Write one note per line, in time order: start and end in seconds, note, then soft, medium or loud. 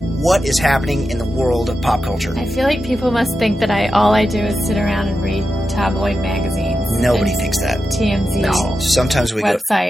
0.00 9.27 A1 medium
0.00 9.27 E2 medium
0.00 1.20 E3 medium
0.00 1.20 A3 medium
0.00 1.21 C4 medium
0.00 1.20 D4 medium
0.00 1.17 E5 medium
1.19 9.27 A2 medium
1.19 9.27 E5 medium
1.47 9.27 E3 medium
1.83 9.27 C4 medium
2.86 9.27 G3 medium
5.85 9.27 D4 medium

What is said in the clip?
What is happening in the world of pop culture? I feel like people must think that I all I do is sit around and read tabloid magazines. Nobody thinks that. TMZ. No. Sometimes we Website.